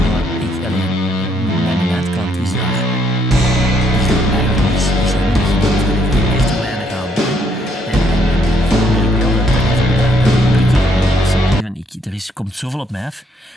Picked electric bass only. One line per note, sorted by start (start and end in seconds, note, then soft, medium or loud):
0.00 0.20 E1 medium
3.31 4.55 B0 loud
4.58 5.32 F#1 medium
5.35 6.09 G1 loud
6.12 6.38 B0 loud
7.93 8.67 E1 medium
8.71 9.44 A1 loud
9.48 10.71 B0 loud
10.75 11.48 F#1 loud
11.52 11.60 G1 loud